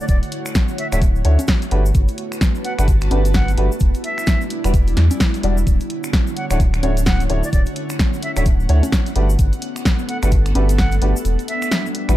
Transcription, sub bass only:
0.09 0.21 D1 loud
0.92 1.23 D1 medium
1.25 1.37 D2 loud
1.72 1.92 G1 loud
1.95 2.07 G1 loud
2.79 3.09 G1 loud
3.11 3.56 G1 loud
3.57 3.70 G1 medium
3.81 3.93 E1 loud
4.65 4.95 E1 loud
4.97 5.09 E2 loud
5.43 5.64 E1 loud
5.67 5.79 D1 loud
6.51 6.81 D1 loud
6.83 7.28 D1 loud
7.30 7.42 D1 medium
7.53 7.65 D1 loud
8.37 8.67 D1 medium
8.69 8.81 D2 loud
9.16 9.36 G1 loud
9.39 9.51 G1 loud
10.23 10.53 G1 loud
10.55 11.00 G1 loud
11.02 11.14 G1 medium
11.25 11.37 E1 loud
12.09 12.17 A1 loud

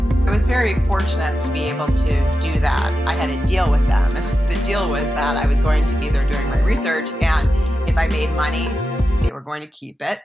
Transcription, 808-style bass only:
0.11 0.32 D2 loud
0.33 0.75 D2 loud
0.77 1.68 D2 loud
1.66 1.87 D3 loud
1.88 2.10 D2 loud
2.11 2.53 D2 loud
2.55 3.23 D2 loud
3.22 3.43 C2 loud
3.44 3.65 D2 loud
3.66 3.88 G1 loud
3.88 4.23 G1 loud
4.22 4.32 F1 loud
4.33 5.40 G1 loud
5.44 5.65 G1 loud
5.66 5.90 G1 loud
5.88 6.01 D2 loud
5.99 6.10 G1 loud
6.10 6.53 G1 loud
6.55 6.76 G1 loud
7.22 7.43 C2 loud
7.44 7.86 C2 loud
7.88 8.79 C2 loud
8.77 8.98 C3 loud
8.99 9.21 C2 loud
9.22 9.29 C2 loud

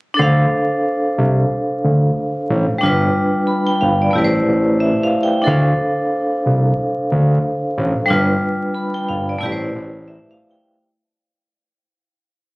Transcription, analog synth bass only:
0.19 0.46 D2 loud
1.18 1.45 C2 medium
1.84 2.11 D2 medium
2.50 2.67 A1 loud
2.83 3.10 G1 loud
3.82 4.09 G1 medium
4.15 4.42 A1 loud
4.48 4.92 A1 medium
5.47 5.74 D2 loud
6.46 6.73 C2 loud
7.12 7.39 D2 medium
7.78 7.94 A1 medium
8.11 8.38 G1 loud
9.10 9.37 G1 medium
9.43 9.70 A1 loud
9.76 10.19 A1 medium

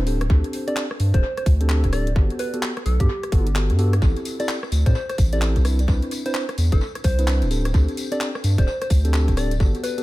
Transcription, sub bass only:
0.00 0.28 D1 medium
0.30 0.43 D2 loud
1.00 1.13 G2 medium
1.14 1.22 D1 loud
1.46 1.85 D2 loud
1.84 2.14 D1 medium
2.16 2.29 G1 loud
2.86 2.99 B1 medium
3.00 3.08 G2 loud
3.32 3.71 G1 loud
3.70 4.00 G2 medium
4.02 4.15 A1 loud
4.72 4.85 D2 medium
4.86 4.94 A2 loud
5.18 5.57 A1 loud
5.56 5.87 C2 medium
5.88 6.01 C2 loud
6.58 6.71 E2 medium
6.72 6.80 G1 loud
7.04 7.44 C2 loud
7.42 7.73 D1 medium
7.74 7.87 D2 loud
8.44 8.57 G2 medium
8.58 8.66 D1 loud
8.90 9.30 D2 loud
9.28 9.59 D1 medium
9.60 9.73 G1 loud

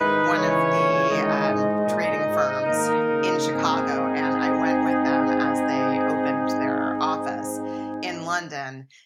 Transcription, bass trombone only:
0.02 0.39 D#3 medium
0.38 0.75 C#3 medium
0.74 1.10 A#2 medium
1.10 1.47 D#3 medium
1.48 1.86 G#2 medium
1.86 2.25 A#2 medium
2.26 2.66 G#2 medium
2.68 3.09 D#3 medium
3.10 3.53 C#3 medium
3.54 8.02 G#2 medium

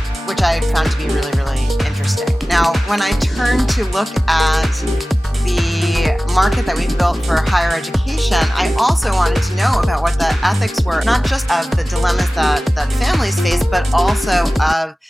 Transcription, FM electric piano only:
0.62 0.71 A#4 medium
0.75 0.82 A#4 medium
1.09 1.25 G4 medium
1.70 1.83 A#4 loud
2.17 2.24 A#4 medium
4.40 4.49 A#4 medium
4.53 4.60 A#4 medium
4.87 5.03 G4 medium
5.82 5.90 F4 medium
5.95 6.02 F4 medium
6.05 6.21 A#4 medium
6.42 7.08 G4 medium
8.18 8.26 A#4 medium
8.31 8.38 A#4 medium
8.65 8.81 G4 medium
9.26 9.39 A#4 loud
9.73 9.80 A#4 medium
9.83 9.92 A#4 medium
11.96 12.04 A#4 medium
12.09 12.16 A#4 medium
12.43 12.59 G4 medium
13.38 13.46 F4 medium
13.51 13.58 F4 medium
13.61 13.77 A#4 medium
13.98 14.64 G4 medium

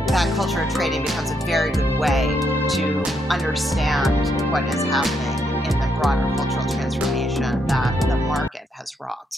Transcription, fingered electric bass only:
0.09 0.75 A1 loud
0.75 1.05 C2 medium
1.08 1.70 A1 medium
1.74 2.04 C2 medium
2.08 2.70 D2 medium
2.73 3.04 F#2 medium
3.07 3.69 D2 medium
3.72 4.03 C2 loud
4.06 4.72 D2 medium
4.72 5.02 F2 medium
5.05 5.67 D2 medium
5.70 6.01 A#1 medium
6.04 6.66 C2 loud
6.69 7.00 D2 medium
7.03 7.65 C2 loud
7.69 7.99 G1 medium
8.02 8.48 A1 loud

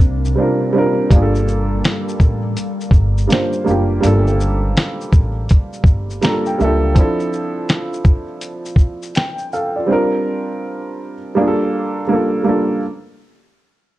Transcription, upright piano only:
0.00 0.35 G3 medium
0.00 0.37 C4 medium
0.00 0.38 D4 medium
0.00 0.40 F4 medium
0.00 0.41 A#4 medium
0.35 0.69 G3 medium
0.35 0.69 C4 medium
0.35 0.70 D4 medium
0.40 0.71 F4 medium
0.40 0.71 A#4 medium
0.73 1.05 G3 medium
0.73 1.06 C4 medium
0.73 1.07 D4 medium
0.73 1.07 F4 medium
0.78 1.08 A#4 medium
1.10 2.36 G3 medium
1.10 2.37 A#3 medium
1.10 2.37 D4 medium
1.14 2.38 F4 medium
1.14 1.21 G#4 medium
1.22 2.42 A4 medium
3.27 3.61 G3 medium
3.27 3.62 A#3 medium
3.27 3.62 D4 medium
3.32 3.63 F4 medium
3.32 3.64 C5 medium
3.64 3.98 G3 medium
3.64 3.98 A#3 medium
3.64 3.99 D4 medium
3.69 4.00 F4 medium
3.69 4.01 G4 medium
4.01 5.28 G3 medium
4.01 5.28 A#3 medium
4.01 5.29 D4 medium
4.05 5.30 F4 medium
4.05 5.31 A4 loud
6.21 6.54 G3 medium
6.21 6.55 A#3 medium
6.21 6.55 D4 medium
6.21 6.45 A#5 medium
6.26 6.56 F4 medium
6.26 6.57 A4 medium
6.47 6.59 G5 medium
6.58 6.91 G3 medium
6.58 6.92 A#3 medium
6.58 6.92 D4 medium
6.58 6.94 E5 medium
6.63 6.93 F4 medium
6.63 6.94 A4 loud
6.95 8.21 F3 loud
6.95 8.22 C4 medium
6.95 8.23 D4 medium
6.99 8.23 E4 medium
6.99 8.24 A4 loud
9.16 9.50 G5 medium
9.53 9.75 A4 medium
9.53 9.75 F5 medium
9.76 9.89 F4 medium
9.76 10.10 D5 medium
9.87 11.13 G3 medium
9.87 11.14 C4 medium
9.87 11.15 D4 medium
9.91 11.15 F4 medium
9.91 11.16 A#4 loud
11.35 11.99 G3 medium
11.35 12.00 A#3 medium
11.35 12.01 D4 medium
11.39 12.02 F4 medium
11.39 11.46 G#4 medium
11.48 12.06 A4 medium
12.07 12.40 G3 medium
12.07 12.41 A#3 medium
12.07 12.41 D4 medium
12.12 12.42 F4 medium
12.12 12.43 A4 medium
12.43 12.76 G3 medium
12.43 12.77 A#3 medium
12.43 12.78 D4 medium
12.48 12.78 F4 medium
12.48 12.79 A4 medium

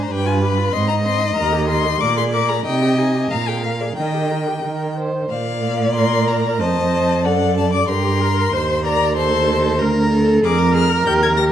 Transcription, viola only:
0.00 0.10 D4 medium
0.11 0.28 G4 medium
0.27 0.44 F4 medium
0.42 0.59 G4 medium
0.58 0.73 F4 medium
0.73 0.90 C4 medium
0.89 1.07 D#4 medium
1.05 1.22 C4 medium
1.21 1.36 D#4 medium
1.37 1.54 A#4 medium
1.53 1.70 G4 medium
1.69 1.85 A#4 medium
1.84 2.00 G4 medium
2.00 2.18 A#4 medium
2.17 2.35 G#4 medium
2.33 2.51 A#4 medium
2.50 2.65 G#4 medium
2.66 2.83 D#4 medium
2.82 3.00 G4 medium
2.98 3.16 D#4 medium
3.15 3.31 G4 medium
3.32 3.50 A#4 medium
3.48 3.65 G#4 medium
3.64 3.83 A#4 medium
3.81 3.97 G#4 medium
3.98 4.16 A#4 medium
4.14 4.33 G4 medium
4.31 4.49 A#4 medium
4.47 4.64 G4 soft
4.65 4.95 A#4 medium
4.98 5.30 C5 medium
5.95 6.62 A#4 medium
6.60 7.27 C5 medium
7.25 7.89 A4 medium
7.90 8.23 G4 medium
8.21 8.54 A#4 medium
8.53 8.85 C5 medium
8.85 9.16 D5 medium
9.17 9.83 C5 loud
9.81 10.12 A#4 medium
10.13 10.46 A4 loud
10.45 11.51 A#4 loud

